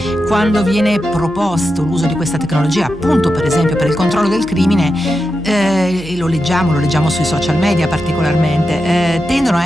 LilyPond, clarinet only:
\new Staff \with { instrumentName = "Clarinet" } { \time 3/4 \key f \minor \tempo 4 = 115 aes'8. bes'16 aes'16 bes'16 c''16 aes'16 f'8. ees'16 | des'8. c'16 des'16 ees'16 des'16 c'16 des'8 f'16 g'16 | a'8. bes'16 a'16 bes'16 c''16 a'16 f'8. ees'16 | des'8. c'16 des'16 ees'16 des'16 c'16 des'8 r8 |
f'2.~ | f'2. | }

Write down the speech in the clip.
quando viene proposto l'uso di questa tecnologia, appunto per esempio per il controllo del crimine, eh, lo leggiamo, lo leggiamo sui social media particolarmente, eh, tendono a